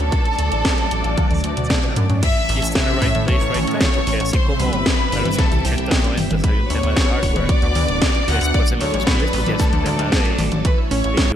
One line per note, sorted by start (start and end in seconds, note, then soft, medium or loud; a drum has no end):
0.00 0.11 D2 medium
0.00 0.10 B3 medium
0.00 0.10 C#4 medium
0.00 2.19 D4 medium
0.00 0.10 F#4 medium
0.00 1.66 A4 loud
0.00 0.10 C#5 medium
0.00 1.66 A5 medium
0.12 2.21 F#3 medium
0.12 2.21 A3 medium
0.12 2.21 A4 medium
0.12 2.21 D5 medium
0.12 kick loud
0.12 closed hi-hat medium
0.25 closed hi-hat soft
0.39 0.50 D2 medium
0.39 closed hi-hat medium
0.52 0.63 A1 medium
0.52 closed hi-hat medium
0.65 kick loud
0.65 snare loud
0.65 closed hi-hat medium
0.78 closed hi-hat soft
0.91 1.03 A1 medium
0.91 closed hi-hat medium
1.04 1.16 A1 medium
1.04 closed hi-hat medium
1.17 kick loud
1.17 closed hi-hat medium
1.17 high tom medium
1.31 1.42 D2 medium
1.31 closed hi-hat soft
1.31 high tom medium
1.44 1.55 D2 medium
1.44 closed hi-hat medium
1.57 1.68 D2 medium
1.57 closed hi-hat medium
1.57 mid tom medium
1.70 kick loud
1.70 snare loud
1.70 closed hi-hat medium
1.70 mid tom medium
1.83 closed hi-hat soft
1.96 2.08 F#2 medium
1.96 closed hi-hat medium
1.96 mid tom loud
2.10 2.21 F#2 medium
2.10 closed hi-hat medium
2.10 mid tom medium
2.23 6.40 E3 medium
2.23 4.31 A3 medium
2.23 4.31 C#4 medium
2.23 4.31 A4 medium
2.23 4.31 C#5 medium
2.23 2.72 E5 loud
2.23 2.72 E6 medium
2.23 kick loud
2.23 closed hi-hat medium
2.23 crash loud
2.49 2.60 A1 medium
2.49 open hi-hat loud
2.62 2.74 A1 medium
2.62 closed hi-hat medium
2.75 3.24 E5 loud
2.75 3.25 E6 medium
2.75 kick loud
2.75 snare loud
2.75 closed hi-hat medium
3.02 3.13 A2 loud
3.02 kick medium
3.02 open hi-hat loud
3.15 3.26 A2 medium
3.15 closed hi-hat medium
3.15 high tom medium
3.28 3.77 C#5 loud
3.28 3.77 C#6 medium
3.28 kick loud
3.28 closed hi-hat medium
3.41 3.53 A1 medium
3.41 closed hi-hat soft
3.54 3.66 A1 loud
3.54 open hi-hat loud
3.54 high tom medium
3.67 3.79 A2 medium
3.67 closed hi-hat medium
3.81 4.30 C#5 loud
3.81 4.30 C#6 medium
3.81 kick loud
3.81 snare loud
3.81 closed hi-hat medium
3.94 closed hi-hat soft
4.07 4.18 A1 loud
4.07 open hi-hat loud
4.20 4.32 A1 medium
4.20 closed hi-hat medium
4.33 6.42 G3 medium
4.33 6.42 C4 medium
4.33 6.42 G4 medium
4.33 4.60 C5 loud
4.33 6.42 E5 medium
4.33 4.60 C6 medium
4.33 kick loud
4.33 closed hi-hat medium
4.60 4.71 C2 medium
4.60 5.39 B4 loud
4.60 5.39 B5 medium
4.60 open hi-hat loud
4.73 4.84 G1 medium
4.73 closed hi-hat medium
4.86 kick loud
4.86 snare loud
4.86 closed hi-hat medium
5.12 5.24 G1 loud
5.12 open hi-hat loud
5.25 5.37 G1 medium
5.25 closed hi-hat medium
5.25 high tom medium
5.39 5.65 A4 medium
5.39 5.65 A5 medium
5.39 kick loud
5.39 snare soft
5.39 closed hi-hat medium
5.52 5.63 C2 medium
5.52 closed hi-hat soft
5.52 high tom medium
5.65 5.76 C2 medium
5.65 6.17 G4 medium
5.65 6.18 G5 medium
5.65 open hi-hat loud
5.78 5.89 C2 medium
5.78 closed hi-hat medium
5.91 kick loud
5.91 snare loud
5.91 closed hi-hat medium
6.04 closed hi-hat soft
6.17 6.29 G1 loud
6.17 open hi-hat loud
6.17 high tom medium
6.31 6.42 G1 medium
6.31 closed hi-hat medium
6.31 high tom medium
6.44 8.52 B3 medium
6.44 10.61 D4 medium
6.44 8.52 F#4 medium
6.44 8.52 B4 medium
6.44 6.68 B4 medium
6.44 6.69 B5 medium
6.44 kick loud
6.44 closed hi-hat medium
6.70 6.81 D2 medium
6.70 7.49 C#5 loud
6.70 7.49 C#6 medium
6.70 open hi-hat loud
6.83 6.95 D2 medium
6.83 closed hi-hat medium
6.96 kick loud
6.96 snare loud
6.96 closed hi-hat medium
7.23 7.34 D1 medium
7.23 kick medium
7.23 open hi-hat loud
7.36 7.47 D1 medium
7.36 closed hi-hat medium
7.36 high tom medium
7.49 8.28 D5 loud
7.49 8.28 D6 medium
7.49 kick loud
7.49 closed hi-hat medium
7.62 7.74 D2 medium
7.62 closed hi-hat soft
7.75 7.87 D2 loud
7.75 open hi-hat loud
7.75 high tom medium
7.88 8.00 D1 medium
7.88 closed hi-hat medium
8.02 kick loud
8.02 snare loud
8.02 closed hi-hat medium
8.15 closed hi-hat soft
8.28 8.39 D2 loud
8.28 8.54 F#5 loud
8.28 8.55 F#6 medium
8.28 open hi-hat loud
8.41 8.53 D2 medium
8.41 closed hi-hat medium
8.54 10.63 F#3 medium
8.54 11.32 A3 medium
8.54 11.32 A4 medium
8.54 10.63 D5 medium
8.54 8.66 D5 loud
8.54 8.67 D6 medium
8.54 kick loud
8.54 closed hi-hat medium
8.68 closed hi-hat soft
8.81 8.92 D2 medium
8.81 9.05 C#5 loud
8.81 9.06 C#6 medium
8.81 open hi-hat loud
8.94 9.05 A1 medium
8.94 closed hi-hat medium
9.07 9.60 B4 loud
9.07 9.60 B5 medium
9.07 kick loud
9.07 snare loud
9.07 closed hi-hat medium
9.20 closed hi-hat soft
9.33 9.45 A1 loud
9.33 open hi-hat loud
9.46 9.58 A1 medium
9.46 closed hi-hat medium
9.46 high tom medium
9.60 10.39 A4 medium
9.60 10.39 A5 medium
9.60 kick loud
9.60 snare soft
9.60 closed hi-hat medium
9.73 9.84 D2 medium
9.73 closed hi-hat soft
9.73 high tom medium
9.86 9.97 D2 medium
9.86 open hi-hat loud
9.99 10.11 D2 medium
9.99 closed hi-hat medium
10.12 kick loud
10.12 snare loud
10.12 closed hi-hat medium
10.25 closed hi-hat soft
10.39 10.50 A1 loud
10.39 open hi-hat loud
10.39 high tom medium
10.52 10.63 A1 medium
10.52 closed hi-hat medium
10.52 high tom medium
10.65 11.32 E3 medium
10.65 10.76 A3 medium
10.65 11.32 C#4 medium
10.65 10.77 B4 medium
10.65 11.32 C#5 medium
10.65 10.77 B5 medium
10.65 kick loud
10.65 closed hi-hat medium
10.78 10.90 E5 medium
10.91 11.03 A1 medium
10.91 11.03 C#4 loud
10.91 11.32 C#5 loud
10.91 11.32 C#6 medium
10.91 open hi-hat loud
11.04 11.16 A1 medium
11.04 11.17 C#5 medium
11.04 closed hi-hat medium
11.17 11.24 C#4 loud
11.17 kick loud
11.17 snare loud
11.17 closed hi-hat medium